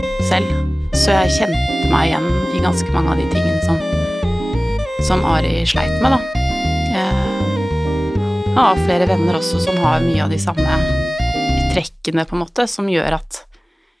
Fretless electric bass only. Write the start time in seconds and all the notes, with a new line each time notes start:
0.04 muted fretless electric bass stroke
0.19 F#2
0.50 D2
0.94 C#2
1.24 C#2
1.40 muted fretless electric bass stroke
1.54 C2
1.70 muted fretless electric bass stroke
1.83 C#2
2.29 C2
2.58 F2
2.88 C#2
3.33 F2
3.62 F2
3.79 muted fretless electric bass stroke
3.92 D#2
4.09 muted fretless electric bass stroke
4.23 F2
4.53 A#1
4.69 G#1
4.99 D2
5.29 A#1
5.74 D#2
6.04 D#2
6.20 muted fretless electric bass stroke
6.35 C2
6.64 D#2
7.11 C2
7.40 G2
7.70 D#2
8.15 G2
8.46 G2
8.61 muted fretless electric bass stroke
8.76 F2
8.93 muted fretless electric bass stroke
9.06 G2
9.53 F2
9.68 muted fretless electric bass stroke
9.84 B2
10.14 G2
10.59 C2
10.89 C2
11.19 A#1
11.49 C2